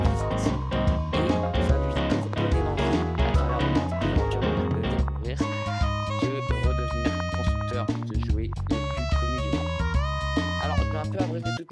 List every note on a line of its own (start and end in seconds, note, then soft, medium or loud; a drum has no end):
0.00 0.12 G#2 medium
0.00 0.12 F#3 medium
0.00 0.12 A#3 medium
0.00 0.12 C4 medium
0.04 0.28 G#1 medium
0.04 0.56 C4 medium
0.04 0.56 F#4 medium
0.04 0.56 G#4 medium
0.04 0.56 A#4 medium
0.04 0.18 F5 medium
0.04 kick loud
0.04 snare soft
0.04 ride medium
0.19 0.30 D#5 loud
0.30 0.44 G#1 loud
0.30 0.54 G#2 medium
0.30 0.54 F#3 medium
0.30 0.54 A#3 medium
0.30 0.53 C4 loud
0.30 0.38 D#4 medium
0.30 0.38 F#4 medium
0.30 0.38 A#4 medium
0.30 0.38 D#5 medium
0.30 snare soft
0.30 ride medium
0.45 0.69 C2 medium
0.45 snare loud
0.45 ride medium
0.71 0.86 C2 medium
0.71 0.95 G#2 medium
0.71 0.95 F#3 medium
0.71 0.95 A#3 medium
0.71 0.94 C4 medium
0.71 0.79 D#4 medium
0.71 0.79 F#4 medium
0.71 0.79 A#4 medium
0.71 0.80 C5 medium
0.71 0.96 D#5 loud
0.71 ride medium
0.87 1.10 D#2 loud
0.87 kick loud
0.87 ride medium
1.12 1.27 D#2 medium
1.12 1.36 G#2 medium
1.12 1.36 F#3 medium
1.12 1.36 A#3 medium
1.12 1.49 C4 medium
1.12 1.36 C4 medium
1.12 1.20 D#4 medium
1.12 1.49 F#4 medium
1.12 1.20 F#4 medium
1.12 1.49 G#4 medium
1.12 1.20 A#4 medium
1.12 1.49 C5 loud
1.12 1.21 C5 loud
1.12 ride medium
1.26 1.52 F2 loud
1.26 1.42 D#5 medium
1.26 1.29 G5 medium
1.26 snare loud
1.26 ride medium
1.30 1.42 G#5 loud
1.43 1.54 C5 medium
1.43 1.56 F5 loud
1.54 1.68 F2 medium
1.54 1.70 G#2 medium
1.54 1.69 F#3 medium
1.54 1.69 A#3 medium
1.54 1.69 C4 medium
1.54 1.62 D#4 medium
1.54 1.62 F#4 medium
1.54 1.95 G#4 medium
1.54 1.62 A#4 medium
1.54 1.62 C5 medium
1.54 2.36 C#5 loud
1.54 kick medium
1.54 ride medium
1.69 1.93 C#2 loud
1.69 2.21 C#4 medium
1.69 2.21 D#4 medium
1.69 2.21 F4 medium
1.69 2.21 B4 medium
1.69 kick loud
1.69 ride medium
1.95 2.09 C#2 loud
1.95 2.19 C#3 medium
1.95 2.19 F3 medium
1.95 2.19 B3 loud
1.95 2.03 D#4 medium
1.95 2.18 D#4 loud
1.95 2.03 F4 medium
1.95 2.03 G#4 medium
1.95 2.03 B4 medium
1.95 ride medium
2.10 2.34 G#2 medium
2.10 snare loud
2.10 ride medium
2.36 2.50 G#2 medium
2.36 2.52 C#3 medium
2.36 2.52 F3 medium
2.36 2.52 B3 medium
2.36 2.51 D#4 medium
2.36 2.44 D#4 loud
2.36 2.44 F4 medium
2.36 2.45 G#4 medium
2.36 2.45 B4 loud
2.36 ride medium
2.51 2.75 F#1 medium
2.51 2.73 A#3 medium
2.51 2.73 E4 medium
2.51 2.73 F#4 medium
2.51 2.73 G#4 loud
2.51 kick loud
2.51 snare soft
2.51 ride medium
2.77 2.91 C#2 medium
2.77 3.01 F#3 medium
2.77 3.14 A#3 medium
2.77 3.01 A#3 medium
2.77 2.85 C#4 loud
2.77 3.01 E4 medium
2.77 2.86 E4 medium
2.77 3.14 E4 medium
2.77 3.14 F#4 medium
2.77 3.00 G#4 loud
2.77 2.85 G#4 medium
2.77 3.14 G#4 medium
2.77 2.86 A#4 loud
2.77 ride medium
2.93 3.16 E2 loud
2.93 snare loud
2.93 ride medium
3.18 3.32 C2 loud
3.18 3.34 F#3 medium
3.18 3.34 A#3 medium
3.18 3.26 C#4 medium
3.18 3.34 E4 medium
3.18 3.26 E4 medium
3.18 3.34 G#4 medium
3.18 3.27 G#4 medium
3.18 3.27 A#4 loud
3.18 kick medium
3.18 ride medium
3.34 3.58 C#2 medium
3.34 3.86 C#4 medium
3.34 3.86 D#4 medium
3.34 3.86 F4 medium
3.34 3.86 B4 medium
3.34 3.48 E6 medium
3.34 kick loud
3.34 snare soft
3.34 ride medium
3.49 3.62 C#6 loud
3.59 3.74 C#2 loud
3.59 3.83 C#3 medium
3.59 3.83 F3 medium
3.59 3.83 B3 medium
3.59 3.83 D#4 loud
3.59 3.68 D#4 medium
3.59 3.68 F4 medium
3.59 3.68 G#4 medium
3.59 3.68 B4 medium
3.59 3.76 B5 loud
3.59 ride medium
3.75 3.98 F2 loud
3.75 3.89 G#5 medium
3.75 snare loud
3.75 ride medium
3.92 4.04 E5 loud
4.01 4.15 G1 medium
4.01 4.17 C#3 medium
4.01 4.17 F3 medium
4.01 4.17 B3 medium
4.01 4.09 D#4 medium
4.01 4.16 D#4 medium
4.01 4.09 F4 medium
4.01 4.09 G#4 medium
4.01 4.09 B4 medium
4.01 snare soft
4.01 ride medium
4.16 4.40 G#1 loud
4.16 4.38 C4 medium
4.16 4.38 F#4 medium
4.16 4.38 G#4 medium
4.16 4.31 G#4 loud
4.16 4.38 A#4 medium
4.16 kick loud
4.16 snare medium
4.33 4.40 F#4 loud
4.41 4.56 D#2 medium
4.41 4.66 G#2 medium
4.41 4.66 F#3 medium
4.41 4.66 A#3 medium
4.41 4.65 C4 loud
4.41 4.79 C4 medium
4.41 4.50 D#4 medium
4.41 4.50 F#4 medium
4.41 4.79 F#4 medium
4.41 4.79 G#4 medium
4.41 4.50 A#4 medium
4.41 4.79 A#4 medium
4.41 4.50 C5 medium
4.41 high tom medium
4.46 4.85 G#4 loud
4.57 4.81 F2 loud
4.57 mid tom medium
4.71 mid tom medium
4.83 4.97 C2 medium
4.83 4.99 G#2 medium
4.83 4.99 F#3 medium
4.83 4.99 A#3 medium
4.83 4.99 C4 medium
4.83 4.92 D#4 medium
4.83 4.92 F#4 medium
4.83 4.92 A#4 medium
4.83 4.92 D#5 medium
4.99 5.22 C#2 medium
4.99 kick medium
4.99 closed hi-hat medium
5.25 5.39 C#2 medium
5.25 closed hi-hat medium
5.40 5.64 G#2 medium
5.40 5.71 C#5 medium
5.40 snare loud
5.40 closed hi-hat medium
5.66 5.80 G#2 medium
5.66 5.86 F5 medium
5.66 closed hi-hat medium
5.81 6.05 G#2 medium
5.81 6.10 D#5 loud
5.81 kick loud
5.81 closed hi-hat medium
6.07 6.21 G#2 medium
6.07 6.48 C#5 loud
6.07 closed hi-hat medium
6.22 6.47 B2 medium
6.22 snare loud
6.22 closed hi-hat medium
6.49 6.63 B2 medium
6.49 6.69 B4 medium
6.49 kick medium
6.49 closed hi-hat medium
6.63 6.88 C#2 medium
6.63 kick loud
6.63 closed hi-hat medium
6.68 7.90 D#5 medium
6.90 7.04 C#2 medium
6.90 closed hi-hat medium
7.05 7.29 F2 medium
7.05 snare loud
7.05 closed hi-hat medium
7.32 7.46 F2 medium
7.32 snare soft
7.32 closed hi-hat medium
7.46 7.71 G#2 medium
7.46 kick loud
7.46 closed hi-hat medium
7.73 7.87 G#2 medium
7.73 closed hi-hat medium
7.88 8.12 A#2 medium
7.88 snare medium
7.88 closed hi-hat medium
8.14 8.28 A#2 medium
8.14 kick medium
8.14 closed hi-hat medium
8.29 8.53 F#1 medium
8.29 kick loud
8.29 closed hi-hat medium
8.56 8.69 F#1 medium
8.56 closed hi-hat medium
8.70 8.94 C#2 medium
8.70 9.00 C#5 medium
8.70 snare loud
8.70 closed hi-hat medium
8.97 9.11 C#2 medium
8.97 9.16 E5 medium
8.97 closed hi-hat medium
9.11 9.36 C#2 medium
9.11 9.41 D#5 medium
9.11 kick loud
9.11 snare soft
9.11 closed hi-hat medium
9.38 9.52 C#2 medium
9.38 9.83 C#5 medium
9.38 closed hi-hat medium
9.53 9.77 E2 medium
9.53 snare loud
9.53 closed hi-hat medium
9.79 9.93 E2 medium
9.79 9.95 A#4 medium
9.79 kick medium
9.79 closed hi-hat medium
9.94 10.19 C#2 medium
9.94 10.77 D#5 medium
9.94 kick loud
9.94 closed hi-hat medium
10.21 10.35 C#2 medium
10.21 closed hi-hat medium
10.36 10.61 F2 medium
10.36 snare loud
10.36 closed hi-hat medium
10.63 10.76 F2 medium
10.63 closed hi-hat medium
10.77 11.01 G#2 medium
10.77 11.16 C#5 medium
10.77 kick loud
10.77 snare soft
10.77 closed hi-hat medium
11.04 11.18 G#2 medium
11.04 closed hi-hat medium
11.19 11.43 A#2 medium
11.19 snare medium
11.19 closed hi-hat medium
11.45 11.57 A#2 medium
11.45 11.57 F5 medium
11.45 closed hi-hat medium